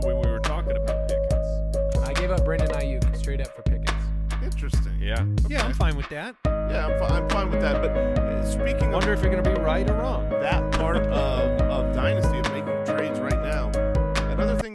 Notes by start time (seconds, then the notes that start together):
Already playing: G#1 B4 D#5
0.02 C#5, closed hi-hat
0.23 G#1 B4, kick
0.45 clap, closed hi-hat
0.66 C#5
0.88 D#5, closed hi-hat
1.09 C#5, closed hi-hat
1.31 G#1 D#5, kick, closed hi-hat
1.74 C#5, closed hi-hat
1.95 G#1 B4, kick, closed hi-hat, open hi-hat
2.06 closed hi-hat
2.16 clap, closed hi-hat
2.38 G#1 C#5, kick, closed hi-hat
2.59 G#1 D#5, kick, closed hi-hat
2.66 cross-stick, closed hi-hat
2.74 closed hi-hat
2.80 closed hi-hat
3.02 G#1, kick, closed hi-hat
3.24 closed hi-hat
3.45 closed hi-hat
3.66 G#1, kick
3.88 clap, closed hi-hat
4.31 closed hi-hat
4.52 closed hi-hat
4.74 G#1, kick, closed hi-hat
5.16 G#2, closed hi-hat
5.38 G#1, kick, open hi-hat
5.59 clap, closed hi-hat
5.81 G#1, kick, closed hi-hat
5.91 closed hi-hat
6.45 G#1 G#2 D#5, kick
6.88 G#2 C#5
7.09 G#1 D#3 B4, kick
7.31 G#2, clap
7.52 G#3 C#5
7.73 G#2 D#5
7.95 B3 C#5
8.16 G#1 G#2 D#5, kick
8.59 G#2 C#5
8.81 G#1 D#3 B4, kick
9.02 G#2, clap
9.24 G#1 G#3 C#5, kick
9.45 G#1 G#2 D#5, kick
9.56 cross-stick
9.66 B3
9.88 G#1 G#2 D#5, kick
10.30 G#2 C#5
10.52 G#1 D#3 B4, kick
10.73 G#2, clap
10.95 G#3 C#5
11.16 G#2 D#5
11.38 B3 C#5
11.59 G#1 G#2 D#5, kick
12.02 G#2 C#5
12.23 G#1 D#3 B4, kick
12.45 G#2, clap
12.67 G#3 C#5
12.88 G#2 D#5
12.99 cross-stick
13.09 B3
13.31 G#1 G#2 D#5, kick, closed hi-hat
13.52 closed hi-hat
13.74 G#2 C#5, closed hi-hat
13.95 G#1 D#3 B4, kick
14.16 G#2, clap, closed hi-hat
14.38 G#3 C#5